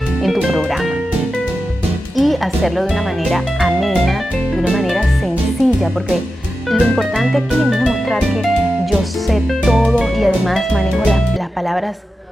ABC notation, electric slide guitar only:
X:1
M:4/4
L:1/8
Q:"Swing" 1/4=169
K:Gmix
V:1 name="Electric slide guitar"
A _B c2 B3 =B- | B2 z6 | e G c e f e (3f g d | c E A d2 z3 |
z4 z B c _e | e G B d e c d f- | f2 z3 c d2 | ^c3 e2 c e2 |]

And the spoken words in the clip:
en tu programa. Y hacerlo de una manera amena, de una manera sencilla, porque lo importante aquí no es demostrar que yo sé todo y además manejo las, las palabras